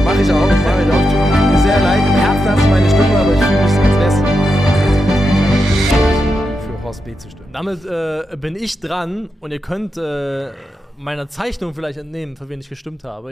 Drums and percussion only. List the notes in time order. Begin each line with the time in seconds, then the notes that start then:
0.50 taiko
1.34 taiko low-mid
1.54 taiko
1.75 taiko low-mid
2.58 taiko
3.20 taiko
3.83 taiko
4.67 taiko low-mid
4.87 taiko
5.08 taiko high
5.29 taiko high
5.49 taiko mid
5.70 taiko low
5.91 taiko